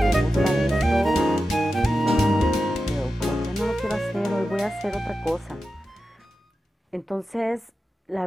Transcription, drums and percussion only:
0.12 hi-hat pedal, ride
0.34 ride
0.46 hi-hat pedal, ride
0.69 ride
0.81 ride
1.16 hi-hat pedal, ride
1.38 ride
1.50 hi-hat pedal, ride
1.72 ride
1.84 ride
2.06 snare
2.19 hi-hat pedal, ride
2.41 ride
2.53 hi-hat pedal, ride
2.76 ride
2.87 ride
3.22 hi-hat pedal, ride
3.44 ride
3.56 hi-hat pedal, ride
3.78 ride
3.90 ride
4.25 ride
4.59 hi-hat pedal, ride
4.81 ride
4.93 ride
5.27 hi-hat pedal, ride
5.50 ride
5.61 hi-hat pedal, ride
5.84 ride
5.96 ride
6.19 snare
6.31 hi-hat pedal, ride
6.53 ride
6.65 ride

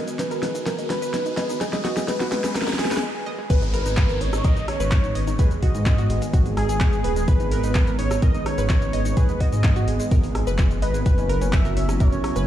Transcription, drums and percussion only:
0.08 closed hi-hat, cabasa
0.19 snare, closed hi-hat, cabasa
0.31 closed hi-hat, cabasa
0.43 snare, open hi-hat
0.55 closed hi-hat, cabasa
0.66 snare, closed hi-hat, cabasa
0.79 closed hi-hat, cabasa
0.90 snare, open hi-hat
1.02 closed hi-hat, cabasa
1.14 snare, closed hi-hat, cabasa
1.26 closed hi-hat, cabasa
1.37 snare, open hi-hat
1.49 closed hi-hat, cabasa
1.61 snare, closed hi-hat, cabasa
1.73 snare, closed hi-hat, cabasa
1.85 snare, open hi-hat
1.97 snare, closed hi-hat, cabasa
2.08 snare, closed hi-hat, cabasa
2.20 snare, closed hi-hat, cabasa
2.32 snare, open hi-hat
2.44 snare, closed hi-hat, cabasa
2.56 snare, closed hi-hat, cabasa
2.62 snare
2.68 snare, open hi-hat, cabasa
2.73 snare
2.79 snare, open hi-hat
2.85 snare
2.91 snare, closed hi-hat, cabasa
2.97 snare
3.50 kick, closed hi-hat, cabasa
3.62 closed hi-hat, cabasa
3.74 open hi-hat
3.86 closed hi-hat, cabasa
3.97 kick, clap, closed hi-hat, cabasa
4.09 closed hi-hat, cabasa
4.21 open hi-hat
4.33 cross-stick, closed hi-hat, cabasa
4.44 kick, closed hi-hat, cabasa
4.57 closed hi-hat, cabasa
4.68 cross-stick, open hi-hat
4.80 closed hi-hat, cabasa
4.91 kick, clap, closed hi-hat, cabasa
5.04 closed hi-hat, cabasa
5.15 open hi-hat
5.27 closed hi-hat, cabasa
5.39 kick, closed hi-hat, cabasa
5.51 closed hi-hat, cabasa
5.63 kick, open hi-hat
5.75 closed hi-hat, cabasa
5.86 kick, clap, closed hi-hat, cabasa
5.98 closed hi-hat, cabasa
6.10 open hi-hat
6.22 closed hi-hat, cabasa
6.33 kick, closed hi-hat, cabasa
6.46 open hi-hat, cabasa
6.57 cross-stick, open hi-hat
6.69 closed hi-hat, cabasa
6.80 kick, clap, closed hi-hat, cabasa
6.93 closed hi-hat, cabasa
7.04 open hi-hat
7.16 closed hi-hat, cabasa
7.28 kick, closed hi-hat, cabasa
7.40 closed hi-hat, cabasa
7.51 open hi-hat
7.64 closed hi-hat, cabasa
7.75 kick, clap, closed hi-hat, cabasa
7.87 closed hi-hat, cabasa
7.99 open hi-hat
8.11 cross-stick, closed hi-hat, cabasa
8.22 kick, closed hi-hat, cabasa
8.34 closed hi-hat, cabasa
8.46 cross-stick, open hi-hat
8.58 closed hi-hat, cabasa
8.69 kick, clap, closed hi-hat, cabasa
8.82 closed hi-hat, cabasa
8.93 open hi-hat
9.05 closed hi-hat, cabasa
9.17 kick, closed hi-hat, cabasa
9.29 closed hi-hat, cabasa
9.40 kick, open hi-hat
9.53 closed hi-hat, cabasa
9.64 kick, clap, closed hi-hat, cabasa
9.76 closed hi-hat, cabasa
9.88 open hi-hat
10.00 closed hi-hat, cabasa
10.11 kick, closed hi-hat, cabasa
10.23 open hi-hat, cabasa
10.35 cross-stick, open hi-hat
10.47 closed hi-hat, cabasa
10.58 kick, clap, closed hi-hat, cabasa
10.71 closed hi-hat, cabasa
10.82 open hi-hat
10.94 closed hi-hat, cabasa
11.06 kick, closed hi-hat, cabasa
11.18 closed hi-hat, cabasa
11.29 open hi-hat
11.42 closed hi-hat, cabasa
11.53 kick, clap, closed hi-hat, cabasa
11.65 closed hi-hat, cabasa
11.77 open hi-hat
11.89 cross-stick, closed hi-hat, cabasa
12.00 kick, closed hi-hat, cabasa
12.12 closed hi-hat, cabasa
12.24 cross-stick, open hi-hat
12.36 closed hi-hat, cabasa

